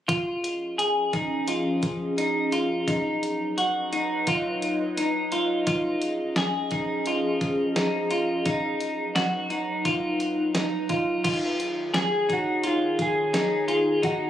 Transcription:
0.08 ambient pad F3 C#4 G#4 D#5, clean electric guitar F4, kick, closed hi-hat
0.44 closed hi-hat
0.78 clean electric guitar G#4, closed hi-hat
1.13 clean electric guitar D#4, kick, closed hi-hat
1.48 clean electric guitar F4, closed hi-hat
1.83 kick, closed hi-hat
2.18 clean electric guitar D#4, closed hi-hat
2.52 clean electric guitar F4, closed hi-hat
2.87 ambient pad F#3 D#4 B4, clean electric guitar D#4, kick, closed hi-hat
3.23 closed hi-hat
3.58 clean electric guitar F#4, closed hi-hat
3.93 clean electric guitar D#4, closed hi-hat
4.27 clean electric guitar F4, kick, closed hi-hat
4.62 closed hi-hat
4.97 clean electric guitar D#4, closed hi-hat
5.32 clean electric guitar F4, closed hi-hat
5.66 ambient pad F3 C#4 G#4, clean electric guitar F4, kick, closed hi-hat
6.02 closed hi-hat
6.36 clean electric guitar G#4, snare, closed hi-hat
6.71 clean electric guitar D#4, kick, closed hi-hat
7.06 clean electric guitar F4, closed hi-hat
7.41 kick, closed hi-hat
7.76 clean electric guitar D#4, snare, closed hi-hat
8.11 clean electric guitar F4, closed hi-hat
8.45 ambient pad F#3 D#4 B4, clean electric guitar D#4, kick, closed hi-hat
8.80 closed hi-hat
9.15 clean electric guitar F#4, snare, closed hi-hat
9.50 clean electric guitar D#4, closed hi-hat
9.85 clean electric guitar F4, kick, closed hi-hat
10.20 closed hi-hat
10.55 clean electric guitar D#4, snare, closed hi-hat
10.89 clean electric guitar F4, kick, closed hi-hat
11.24 ambient pad D#3 D#4 G#4 C#5, clean electric guitar F4, kick, closed hi-hat, crash
11.60 closed hi-hat
11.94 clean electric guitar G#4, snare, closed hi-hat
11.98 electric slide guitar G#4
12.29 clean electric guitar D#4, kick, closed hi-hat
12.33 electric slide guitar F#4
12.63 clean electric guitar F4, electric slide guitar F4, closed hi-hat
12.99 electric slide guitar G#4, kick, closed hi-hat
13.33 clean electric guitar D#4, snare, closed hi-hat
13.68 clean electric guitar F4, closed hi-hat
14.03 ambient pad F#3 B3 B4, clean electric guitar D#4, electric slide guitar F#4, kick, closed hi-hat

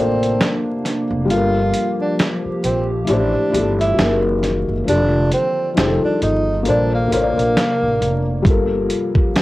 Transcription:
Already playing: upright bass A1, ambient pad C3 A#3 D4, felt piano A#3 A4 C5, tenor saxophone C4
0.00 felt piano D5
0.23 closed hi-hat
0.41 snare, closed hi-hat
0.85 snare, closed hi-hat
1.11 upright bass F1
1.25 ambient pad F3 G4, felt piano G3 F4
1.29 upright bass G1, tenor saxophone F4, felt piano A4 A#4, closed hi-hat
1.74 closed hi-hat
2.01 tenor saxophone D4
2.19 snare, closed hi-hat
2.45 muted upright bass stroke
2.64 upright bass A#1, tenor saxophone C4, closed hi-hat
3.05 ambient pad E3 C4, felt piano A3 E4, closed hi-hat
3.09 upright bass A1, tenor saxophone D4, felt piano G4 C5
3.35 muted upright bass stroke
3.49 felt piano A3 E4
3.53 upright bass G1, felt piano G4 A4, closed hi-hat
3.80 tenor saxophone E4, closed hi-hat
3.94 ambient pad D#3 G#3 A#3 F#4, felt piano F#3 D#4
3.98 upright bass F#1, felt piano G#4 A#4, snare, closed hi-hat
4.43 snare, closed hi-hat
4.69 upright bass F#1
4.84 upright bass F1, ambient pad D3 G3 F4, felt piano F3 D4
4.88 tenor saxophone D4, felt piano G4 A4, closed hi-hat
5.32 tenor saxophone C4, closed hi-hat
5.73 upright bass F1, ambient pad D#3, felt piano F3 D#4, closed hi-hat
5.78 tenor saxophone C4, felt piano G4 G#4, snare
5.87 felt piano A4
6.03 tenor saxophone D4, muted upright bass stroke
6.22 upright bass G1, tenor saxophone D#4, closed hi-hat
6.63 upright bass A#1, ambient pad C3 A#3 D4, felt piano A#3 A4, closed hi-hat
6.68 tenor saxophone D4, felt piano C5 D5
6.94 tenor saxophone A#3
7.08 upright bass A1, felt piano A#3 A4
7.12 tenor saxophone A#3, felt piano C5 C#5, closed hi-hat
7.22 felt piano D5
7.37 upright bass A#1, closed hi-hat
7.57 snare, closed hi-hat
7.82 upright bass A1
8.01 upright bass F1, closed hi-hat
8.43 upright bass G1, ambient pad F3 G4, felt piano G3 F4, kick, closed hi-hat
8.47 felt piano A4 A#4
8.90 closed hi-hat
9.15 kick
9.36 snare, closed hi-hat

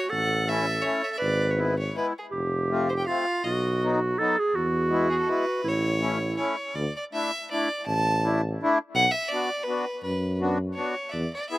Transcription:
Already playing: clarinet F#4
0.10 tuba A1, clarinet A4, fiddle F#5
0.46 accordion A3 C#4 E4, clarinet A4, fiddle E5
0.82 accordion A3 C#4 E4, fiddle C#5
1.04 fiddle E5
1.13 fiddle E5
1.17 tuba G#1, clarinet B4, fiddle D5
1.51 fiddle C#5
1.57 accordion G#3 B3 E4, fiddle B4
1.79 fiddle C#5
1.94 accordion G#3 B3 E4, fiddle B4
2.18 fiddle G#4
2.31 tuba F1, clarinet G4
2.70 accordion A3 C4 F4
2.89 fiddle C5
2.98 fiddle G5
3.06 accordion A3 C4 F4, clarinet F4, fiddle F5
3.44 tuba B1, clarinet F#4, fiddle D#5
3.83 accordion F#3 B3 D#4
4.18 accordion F#3 B3 D#4, clarinet A4
4.39 clarinet G#4
4.54 tuba E2, clarinet F#4
4.89 accordion G#3 B3 E4
5.09 fiddle G#4
5.20 fiddle A4
5.27 accordion G#3 B3 E4, fiddle B4
5.64 tuba A1, clarinet E4
5.68 fiddle C#5
6.01 accordion A3 C#4 E4, clarinet E4
6.37 accordion A3 C#4 E4, fiddle C#5
6.75 tuba D2, fiddle D5
6.97 fiddle D5
7.13 accordion A3 D4 E4, fiddle E5
7.51 accordion A3 D4 E4, fiddle D5
7.87 tuba A1, fiddle A5
8.24 accordion A3 D4 E4
8.62 accordion A3 D4 E4
8.94 tuba B1, fiddle F#5
9.11 fiddle E5
9.29 accordion B3 D4, fiddle D5
9.34 accordion F#4
9.63 fiddle B4
9.67 accordion B3 D4 F#4
10.03 tuba F#2, fiddle B4
10.41 accordion B3 D4 F#4
10.74 accordion B3 D4, fiddle C#5
10.78 accordion F#4
11.09 fiddle D5 E5
11.13 tuba E2
11.34 fiddle D5
11.49 accordion B3 E4 G#4, fiddle E5

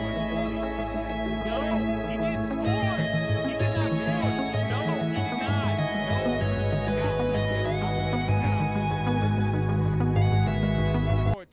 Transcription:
Already playing: synth drone A1, analog synth pad A3 E4 G#4 C#5, lead electric guitar E5, synth texture G#5
0.00 analog synth bass A2
0.16 analog synth bass E3
0.32 analog synth bass E3
0.47 analog synth bass A2
0.63 analog synth bass C#4
0.79 analog synth bass A2
0.94 analog synth bass A2
1.09 analog synth bass E3, lead electric guitar E5
1.25 analog synth bass E3
1.41 analog synth bass A2
1.56 analog synth bass C#4
1.72 analog synth bass A2
1.88 analog synth bass A2
2.04 analog synth bass E3
2.19 analog synth bass E3
2.35 analog synth bass A2
2.51 analog synth bass C#4
2.65 analog synth bass A2, lead electric guitar D#5
2.82 analog synth bass A2
2.98 analog synth bass E3
3.13 analog synth bass E3
3.29 analog synth bass A2
3.44 analog synth bass C#4
3.60 analog synth bass A2, lead electric guitar C#5
3.76 analog synth bass A2
3.91 analog synth bass E3
4.07 analog synth bass E3
4.22 analog synth bass A2, lead electric guitar F#5
4.38 analog synth bass C#4
4.54 analog synth bass A2, lead electric guitar E5
4.70 analog synth bass A2
4.85 analog synth bass E3
5.01 analog synth bass E3
5.16 synth drone G#1, analog synth bass G#2, analog synth pad G#3, lead electric guitar F#5
5.32 analog synth bass B3
5.38 analog synth pad D#3
5.47 analog synth bass G#2, lead electric guitar E5
5.63 analog synth bass G#2
5.68 analog synth pad B4
5.78 analog synth bass D#3, lead electric guitar D#5
5.82 analog synth pad F#4
5.94 analog synth bass G#3
6.10 analog synth bass G#2
6.26 analog synth bass B3
6.41 analog synth bass G#2, lead electric guitar C#5
6.57 analog synth bass G#2
6.72 analog synth bass D#3
6.88 analog synth bass G#3, lead electric guitar B4
7.04 analog synth bass G#2
7.19 analog synth bass B3
7.34 analog synth bass G#2, lead electric guitar D#5
7.51 analog synth bass G#2
7.66 analog synth bass D#3, lead electric guitar F#5
7.82 analog synth bass G#3
7.97 analog synth bass G#2
8.13 analog synth bass B3
8.28 analog synth bass G#2, lead electric guitar G#5
8.44 analog synth bass G#2
8.60 analog synth bass D#3
8.75 analog synth bass G#3
8.91 analog synth bass G#2
9.06 analog synth bass B3
9.22 analog synth bass G#2
9.38 analog synth bass G#2
9.53 analog synth bass D#3
9.69 analog synth bass G#3
9.85 analog synth bass G#2
10.00 analog synth bass B3
10.16 analog synth bass G#2, lead electric guitar F#5
10.31 analog synth bass G#2
10.47 analog synth bass D#3, lead electric guitar E5
10.63 analog synth bass G#3
10.78 analog synth bass G#2
10.94 analog synth bass B3
11.10 analog synth bass G#2
11.25 analog synth bass G#2

